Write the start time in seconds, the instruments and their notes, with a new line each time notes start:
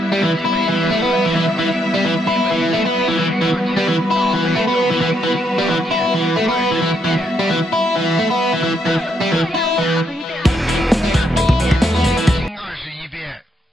Already playing: string section G3 B3 E4 E5
0.12 overdriven electric guitar G3
0.22 overdriven electric guitar E3
0.45 overdriven electric guitar E4
0.68 overdriven electric guitar E3
0.91 overdriven electric guitar A3
1.03 overdriven electric guitar B3
1.25 overdriven electric guitar E3
1.36 overdriven electric guitar E3
1.59 overdriven electric guitar E3
1.94 overdriven electric guitar G3
2.05 overdriven electric guitar E3
2.28 overdriven electric guitar E4
2.50 overdriven electric guitar E3
2.73 overdriven electric guitar A3
2.86 overdriven electric guitar B3
3.08 overdriven electric guitar E3
3.19 overdriven electric guitar E3, string section F#4 B4
3.41 overdriven electric guitar E3
3.76 overdriven electric guitar G3
3.87 overdriven electric guitar E3
4.10 overdriven electric guitar E4
4.33 overdriven electric guitar E3
4.55 overdriven electric guitar A3
4.67 overdriven electric guitar B3
4.90 overdriven electric guitar E3
5.01 overdriven electric guitar E3
5.24 overdriven electric guitar E3
5.58 overdriven electric guitar G3
5.69 overdriven electric guitar E3
5.91 overdriven electric guitar E4
6.14 overdriven electric guitar E3
6.36 overdriven electric guitar A3
6.48 overdriven electric guitar B3
6.71 overdriven electric guitar E3
6.82 overdriven electric guitar E3, string section E5
7.04 overdriven electric guitar E3
7.39 overdriven electric guitar G3
7.50 overdriven electric guitar E3
7.72 overdriven electric guitar E4
7.95 overdriven electric guitar E3
8.18 overdriven electric guitar A3
8.30 overdriven electric guitar B3
8.53 overdriven electric guitar E3
8.63 overdriven electric guitar E3
8.86 overdriven electric guitar E3
9.21 overdriven electric guitar G3
9.32 overdriven electric guitar E3
9.55 overdriven electric guitar E4
9.78 overdriven electric guitar E3
10.45 detuned saw bass E1, overdriven electric guitar E3, string section G3 B3 E4 B4, kick, closed hi-hat, crash
10.69 overdriven electric guitar E3, closed hi-hat
10.80 detuned saw bass E1
10.92 snare, closed hi-hat
11.03 overdriven electric guitar G3, snare
11.14 detuned saw bass E1, overdriven electric guitar E3, kick, closed hi-hat
11.36 overdriven electric guitar E4, closed hi-hat
11.49 detuned saw bass B1, kick
11.59 overdriven electric guitar E3, closed hi-hat
11.71 kick
11.82 detuned saw bass E2, overdriven electric guitar A3, snare, closed hi-hat
11.95 overdriven electric guitar B3, snare
12.04 detuned saw bass E1, closed hi-hat
12.17 overdriven electric guitar E3, closed hi-hat
12.27 detuned saw bass E1, overdriven electric guitar E3, kick, closed hi-hat